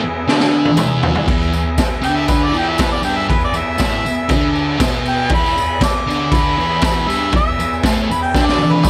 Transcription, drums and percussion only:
0.29 snare
0.40 snare
0.65 high tom
0.77 mid tom, tambourine
1.03 floor tom
1.15 floor tom
1.28 kick, crash
1.41 tambourine
1.53 tambourine
1.78 kick, snare, tambourine, crash
2.04 tambourine
2.28 kick, tambourine, crash
2.54 tambourine
2.78 kick, snare, tambourine, crash
3.03 tambourine
3.30 kick, crash
3.41 tambourine
3.54 tambourine
3.78 kick, snare, tambourine, crash
4.06 tambourine
4.29 kick, tambourine, crash
4.56 tambourine
4.80 kick, snare, tambourine, crash
5.06 tambourine
5.29 kick, crash
5.46 tambourine
5.58 tambourine
5.81 kick, snare, tambourine, crash
6.10 tambourine
6.32 kick, tambourine, crash
6.60 tambourine
6.81 kick, snare, tambourine, crash
7.10 tambourine
7.32 kick, crash
7.37 tambourine
7.60 tambourine
7.73 tambourine
7.83 kick, snare, tambourine, crash
8.11 tambourine
8.35 kick, snare, tambourine
8.49 snare, tambourine
8.58 high tom, tambourine
8.71 high tom
8.83 kick, mid tom, tambourine

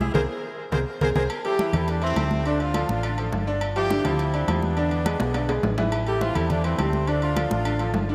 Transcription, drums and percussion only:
0.01 high conga
0.15 low conga, high timbale
0.72 low conga, high timbale
1.01 low conga, high timbale
1.16 low conga, high timbale
1.30 high conga, low agogo
1.45 high conga, low agogo
1.59 high conga, low timbale
1.73 high conga, low conga, low agogo
1.88 high conga, low agogo
2.02 high conga, low agogo
2.16 high conga, low timbale, low agogo
2.31 high conga
2.45 high conga, low agogo
2.60 high conga, low agogo
2.74 high conga, low timbale, low agogo
2.89 high conga
3.03 high conga, low agogo
3.18 high conga, low agogo
3.32 high conga, low timbale
3.61 high conga, low agogo
3.76 high conga, low agogo
3.90 high conga, low timbale
4.05 high conga, low conga, low agogo
4.19 high conga, low agogo
4.34 high conga, low agogo
4.48 high conga, low timbale, low agogo
4.62 high conga
4.77 high conga, low agogo
4.91 high conga, low agogo
5.06 high conga, low timbale, low agogo
5.20 high conga, high timbale
5.34 high conga, high timbale, low agogo
5.49 high conga, high timbale, low agogo
5.63 high conga, low timbale
5.78 high conga, low timbale
5.92 high conga, low agogo
6.07 high conga, low agogo
6.21 high conga, low timbale
6.35 high conga, low conga, low agogo
6.50 high conga, low conga, low agogo
6.64 high conga, low agogo
6.79 high conga, low timbale, low agogo
6.93 high conga
7.07 high conga, low agogo
7.22 high conga, low agogo
7.36 high conga, low timbale, low agogo
7.51 high conga
7.65 high conga, low agogo
7.79 high conga, low agogo
7.94 high conga, low timbale

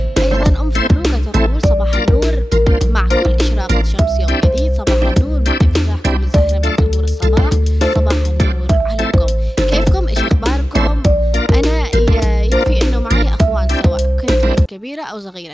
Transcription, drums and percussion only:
0.16 snare, closed hi-hat, high bongo, low bongo
0.31 high bongo
0.45 kick, closed hi-hat, high bongo
0.75 closed hi-hat
0.90 kick, high bongo
1.05 snare, closed hi-hat
1.34 closed hi-hat, low bongo
1.63 kick, closed hi-hat, high bongo
1.93 closed hi-hat
2.08 kick, high bongo
2.22 snare, closed hi-hat
2.52 closed hi-hat, high bongo, low bongo
2.66 kick, high bongo
2.81 closed hi-hat, high bongo
3.10 closed hi-hat
3.25 high bongo
3.40 snare, closed hi-hat
3.69 closed hi-hat, low bongo
3.99 kick, closed hi-hat, high bongo
4.28 closed hi-hat
4.43 kick, high bongo
4.58 closed hi-hat
4.87 snare, closed hi-hat, high bongo, low bongo
5.02 high bongo
5.16 kick, closed hi-hat, high bongo
5.46 closed hi-hat
5.60 kick, high bongo
5.75 snare, closed hi-hat
6.05 closed hi-hat, low bongo
6.34 kick, closed hi-hat, high bongo
6.49 closed hi-hat
6.64 closed hi-hat
6.78 kick, high bongo
6.93 closed hi-hat
7.08 closed hi-hat
7.22 closed hi-hat, high bongo, low bongo
7.37 kick, high bongo
7.51 closed hi-hat, high bongo
7.66 closed hi-hat
7.81 snare, closed hi-hat
7.95 high bongo
8.10 cross-stick, snare, closed hi-hat
8.25 closed hi-hat
8.40 kick, closed hi-hat, low bongo
8.69 kick, closed hi-hat, high bongo
8.99 closed hi-hat
9.14 kick, high bongo
9.28 closed hi-hat
9.57 snare, closed hi-hat, high bongo, low bongo
9.72 high bongo
9.87 kick, closed hi-hat, high bongo
10.16 closed hi-hat
10.31 kick, high bongo
10.46 snare, closed hi-hat
10.75 closed hi-hat, low bongo
11.04 kick, closed hi-hat, high bongo
11.34 closed hi-hat
11.49 kick, high bongo
11.63 snare, closed hi-hat
11.93 closed hi-hat, high bongo, low bongo
12.07 kick, high bongo
12.22 closed hi-hat, high bongo
12.52 closed hi-hat
12.66 high bongo
12.81 snare, closed hi-hat
13.10 closed hi-hat, low bongo
13.40 kick, closed hi-hat, high bongo
13.69 closed hi-hat
13.84 kick, high bongo
13.99 closed hi-hat
14.28 snare, closed hi-hat, high bongo, low bongo
14.43 high bongo
14.57 kick, closed hi-hat, high bongo

